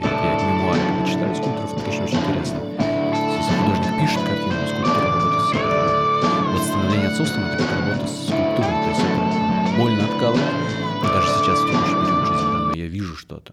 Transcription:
Already playing: F#3 D4 E4 A4 D5
0.02 C2 D2 A2 D3 A3 E4, kick, closed hi-hat
0.39 closed hi-hat
0.57 snare
0.72 F#2, snare, closed hi-hat
0.90 kick, snare
1.08 closed hi-hat
1.25 D3, kick
1.43 closed hi-hat
1.77 D2, kick, snare, closed hi-hat
2.12 snare, closed hi-hat
2.28 D2
2.45 kick, closed hi-hat
2.78 D2 A2 D3 A3 E4, kick, closed hi-hat
2.83 B5
3.13 A4, closed hi-hat
3.48 F#2, snare, closed hi-hat
3.65 kick
3.83 closed hi-hat
3.99 F#2, kick
4.16 B4, closed hi-hat
4.51 D2 C5, kick, snare, closed hi-hat
4.84 D5, snare, closed hi-hat
5.02 A1
5.19 kick, closed hi-hat
5.54 C2 D2 A2 D3 A3 E4 D5, kick, closed hi-hat
5.87 closed hi-hat
6.22 F#2, snare, closed hi-hat
6.39 kick
6.50 C5
6.56 closed hi-hat
6.73 D3, kick
6.90 F#5, closed hi-hat
7.24 D2, kick, closed hi-hat
7.58 snare, closed hi-hat
7.78 D2
7.94 kick, closed hi-hat
8.28 D2 A2 D3 A3, kick, closed hi-hat
8.32 E4
8.62 A4, closed hi-hat
8.81 snare
8.97 F#2, snare, closed hi-hat
9.14 kick, snare
9.31 closed hi-hat
9.49 F#2, kick
9.66 B4, closed hi-hat
10.00 D2, kick, snare, closed hi-hat
10.34 C5, snare, closed hi-hat
10.51 A1
10.69 kick, snare, closed hi-hat
10.85 B4
11.02 C2 D2 A2 D3 A3 E4 D5, kick, closed hi-hat
11.38 closed hi-hat
11.55 snare
11.70 F#2, snare, closed hi-hat
11.88 kick
12.05 closed hi-hat
12.22 D3, kick
12.38 closed hi-hat

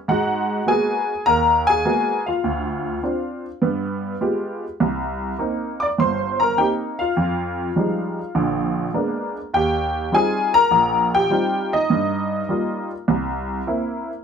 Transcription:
0.08 G#2 G#3 F#4 F#5
0.67 G#3 A#3 B3 F#4 G#5
0.71 G#4
1.26 D#2 A#4 A#5
1.67 G#4 G#5
1.85 G#3 A#3 B3 F#4
2.26 F4 F5
2.44 D2
3.03 C4 D4 F4
3.62 G2 B3
4.21 G#3 B3 F4 G4
4.80 C2
5.39 A#3 C4 D#4
5.80 D5 D6
5.98 G1 C5 C6
6.40 A#4 A#5
6.57 A#3 C4 D#4 G4 G5
6.99 F4 F5
7.17 F2
7.76 F3 G3 G#3 D#4
8.35 A#1 D3
8.94 G#3 A#3 B3 D4
9.54 D#2 G4 G5
10.12 G3 C4 D#4 F4 G#4 G#5
10.54 A#4 A#5
10.71 A#1
11.15 G4 G5
11.30 G3 C4 D#4 F4
11.73 D#4 D#5
11.90 G2
12.49 G3 A#3 F4
13.08 C2
13.67 A#3 C4 E4

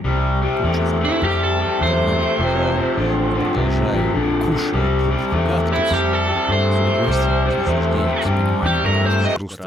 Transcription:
0.04 C2 C3 G3
0.42 C3 G3
0.63 E2 C3 A3
1.01 C3 A3
1.05 E4
1.22 F2 C3 G3 G4
1.43 A4
1.59 C3 G3
1.80 E2 C3 A3 C5
2.18 C3 A3
2.39 F1 F2 C3
2.76 F2 C3
2.97 A1 F2 D3
3.34 F2 D3
3.55 C2 F2 C3
3.93 A1 F2 C3
4.14 A#1 F2 D3
4.51 F2 D3
4.73 C2 C3 G3
5.11 C3 G3
5.32 E2 C3 A3
5.69 C3 A3 E4
5.90 F2 C3 G3 G4
6.13 A4
6.27 C3 G3
6.49 G2 C3 A3 C5
6.85 C3 A3
7.07 C2 C3 G3
7.45 C3 G3
7.67 E2 C3 A3
8.04 C3 A3
8.25 G2 C3 G3
8.62 E2 C3 G3
8.66 G4
8.84 G2 C3 A3 A#4
9.06 C5
9.21 C3 A3
9.25 D#5

